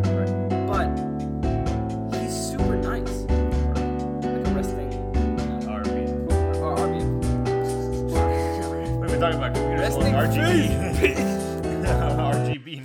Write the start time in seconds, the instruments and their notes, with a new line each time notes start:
Already playing: upright bass G2, nylon-string guitar G2
0.03 nylon-string guitar F#3 B3 E4, cross-stick, closed hi-hat
0.27 closed hi-hat
0.50 nylon-string guitar C4 E4 F#4, closed hi-hat
0.73 upright bass D2, nylon-string guitar D3, kick, cross-stick, closed hi-hat
0.96 closed hi-hat
1.19 closed hi-hat
1.43 upright bass A1, nylon-string guitar C4 E4 F#4, kick, closed hi-hat
1.66 upright bass A1, nylon-string guitar A2, kick, cross-stick, closed hi-hat
1.89 closed hi-hat
2.12 nylon-string guitar C4 E4 F#4, cross-stick, closed hi-hat
2.35 closed hi-hat
2.58 upright bass G1, nylon-string guitar G3 B3 D4 F#4, kick, closed hi-hat
2.82 closed hi-hat
3.06 cross-stick, closed hi-hat
3.29 upright bass D2, nylon-string guitar B3 D4 F#4, kick, closed hi-hat
3.52 upright bass D2, nylon-string guitar D3, kick, closed hi-hat
3.75 nylon-string guitar B3 D4 F#4, cross-stick, closed hi-hat
3.99 closed hi-hat
4.22 nylon-string guitar B3 D4 F#4, closed hi-hat
4.44 upright bass G1, nylon-string guitar G3 B3 D4 F#4, kick, cross-stick, closed hi-hat
4.68 closed hi-hat
4.91 closed hi-hat
5.14 upright bass D2, nylon-string guitar B3 D4 F#4, kick, closed hi-hat
5.37 upright bass D2, nylon-string guitar D3, kick, cross-stick, closed hi-hat
5.61 closed hi-hat
5.84 nylon-string guitar B3 D4 F#4, cross-stick, closed hi-hat
6.07 closed hi-hat
6.27 upright bass E2, nylon-string guitar E3 B3 D4, tine electric piano E4 B4 D5, kick, closed hi-hat, shaker
6.31 nylon-string guitar G4, tine electric piano G5
6.53 closed hi-hat, shaker
6.76 nylon-string guitar B3 D4 G4, cross-stick, closed hi-hat, shaker
6.99 upright bass B1, kick, closed hi-hat, shaker
7.22 upright bass B1, nylon-string guitar B2, kick, closed hi-hat, shaker
7.45 nylon-string guitar B3 D4 G4, cross-stick, closed hi-hat, shaker
7.69 closed hi-hat, shaker
7.92 kick, closed hi-hat, shaker
8.12 upright bass E2, nylon-string guitar E3 B3 D4 G#4, tine electric piano E4 B4, kick, cross-stick, closed hi-hat, shaker
8.16 tine electric piano D5 G#5
8.39 closed hi-hat, shaker
8.62 closed hi-hat, shaker
8.85 upright bass B1, kick, closed hi-hat, shaker
9.07 upright bass B1, nylon-string guitar B2 B3 D4 G#4, kick, cross-stick, closed hi-hat, shaker
9.31 tine electric piano E5, closed hi-hat, shaker
9.54 nylon-string guitar B3 D4 G#4, tine electric piano G#5, cross-stick, closed hi-hat, shaker
9.77 kick, closed hi-hat, shaker
9.97 upright bass A1, nylon-string guitar A2 G3 C4 E4, tine electric piano E4 A4 C5, kick, closed hi-hat, shaker
10.03 tine electric piano G5
10.24 closed hi-hat, shaker
10.47 nylon-string guitar G3 C4 E4, cross-stick, closed hi-hat, shaker
10.70 upright bass E2, kick, closed hi-hat, shaker
10.93 upright bass E2, nylon-string guitar E3, kick, closed hi-hat, shaker
11.15 nylon-string guitar G3 C4 E4, tine electric piano E4 A4 C5 G5, cross-stick, closed hi-hat, shaker
11.39 closed hi-hat, shaker
11.63 nylon-string guitar A3 D#4 F#4, kick, closed hi-hat, shaker
11.83 upright bass B1, nylon-string guitar B2, tine electric piano D#4 A4 B4, kick, cross-stick, closed hi-hat, shaker
11.89 tine electric piano F#5
12.09 closed hi-hat, shaker
12.32 nylon-string guitar A3 D#4 F#4, closed hi-hat, shaker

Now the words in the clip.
Right. but he's super nice, RFB. like a resting, you know, RBF. or RBF. R- We've been talking about computers so long. Resting RGB. RGB,